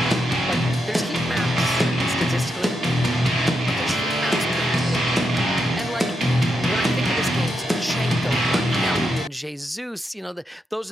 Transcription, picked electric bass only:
0.11 E1
0.32 F#1
0.53 E1
1.15 E1
1.37 E1
1.58 E1
1.78 E1
2.00 F#1
2.21 E1
2.83 E1
3.05 E1
3.26 E1
3.47 E1
3.69 F#1
3.89 D2
4.31 E1
4.74 E1
4.95 E1
5.16 E1
5.37 F#1
5.58 E1
6.21 E1
6.43 E1
6.64 E1
6.85 E1
7.06 F#1
7.27 E1
7.90 E1
8.11 E1
8.32 E1
8.53 E1
8.75 F#1
8.96 E1

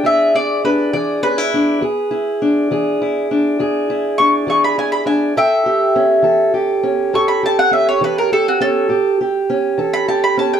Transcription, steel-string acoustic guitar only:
Already playing: D4 E4
0.04 E2 G#4
0.35 E4
0.64 D4
0.93 E3 G#4
1.23 C#4
1.38 E4
1.54 D4
1.81 E2 G#4
2.11 E4
2.42 D4
2.71 E3 G#4
3.02 E4
3.31 D4
3.59 E2 G#4
3.90 E4
4.20 D4
4.47 E3 G#4
4.78 E4
5.06 D4
5.37 A2 A4
5.66 G4
5.96 C#4
6.22 E3 A4
6.54 G4
6.83 C#4
7.13 A2 A4
7.43 G4
7.71 C#4
8.01 E3 A4
8.32 G4
8.60 C#4
8.89 A2 G4
9.21 G4
9.50 C#4
9.78 E3 A4
10.08 G4
10.37 C#4

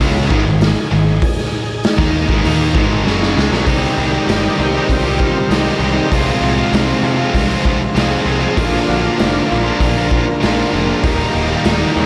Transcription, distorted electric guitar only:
0.00 C#3 G#3 C#4
0.30 G#2 D#3
0.44 G#2 D#3
0.91 G#2 D#3
1.98 D#3 A#3 D#4
2.28 G#2 D#3
2.44 D#3 A#3 D#4
2.74 G#2 D#3 G#3
3.05 F#2 C#3 F#3
3.34 C#3 G#3
3.51 B2 F#3
3.66 C3 G3 C4 D#4 G4
4.13 C4 D#4 G4
4.28 C3 G3 C4 D#4 G4
4.59 muted distorted electric guitar stroke
4.74 C4 D#4 G4
5.05 C4 D#4 G4
5.20 G3 C4 D#4 G4
5.37 muted distorted electric guitar stroke
5.51 C3 G3 C4 D#4 G4
5.81 G3 C4 D#4 G4
5.96 C4 D#4 G4
6.11 F2 C3 F3 G#3 C4 F4
6.57 F3 G#3 C4 F4
6.72 F2 C3 F3 G#3 C4 F4
7.03 muted distorted electric guitar stroke
7.18 F3 G#3 C4 F4
7.48 F3 G#3 C4 F4
7.64 F3 G#3 C4 F4
7.81 muted distorted electric guitar stroke
7.95 F2 C3 F3 G#3 C4 F4
8.26 F3 G#3 C4 F4
8.41 F3 G#3 C4 F4
8.56 A#2 F3 A#3 D4 F4
9.03 A#3 D4 F4
9.18 A#2 F3 A#3 D4 F4
9.50 muted distorted electric guitar stroke
9.64 A#3 D4 F4
9.95 A#3 D4 F4
10.10 F3 A#3 D4 F4
10.27 muted distorted electric guitar stroke
10.40 A#2 F3 A#3 D4 F4
10.71 F3 A#3 D4 F4
10.86 A#3 D4 F4
11.02 D#2 A#2 D#3 G3 A#3 D#4
11.49 D#3 G3 A#3 D#4
11.64 D#2 A#2 D#3 G3 A#3 D#4
11.95 muted distorted electric guitar stroke

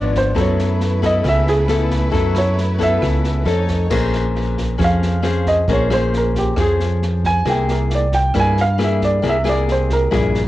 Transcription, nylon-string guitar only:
Already playing: G#2 F3 B3 D4
0.34 F#3 B3 E4 A4
1.02 B3 E4 A4
1.25 C#3
1.68 B3 E4 A4
2.11 F#3 B3 E4 A4
2.79 B3 E4 A4
3.01 C#3
3.45 C#4 D#4 A4
3.90 A#3 C#4 G#4 C5
4.78 F3 C#4 G#4 C5
5.22 C#4 G#4 C5
5.69 A#3 C#4 G#4 C5
5.90 C#4 G#4 C5
6.56 F3 C#4 G#4 C5
7.45 C3 A#3 E4 G#4
8.34 G2 A#3 E4 G#4
8.78 A#3 E4 G#4
9.22 C3 A#3 E4 G#4
9.44 A#3 E4 G#4
10.11 G2 A#3 E4 G#4

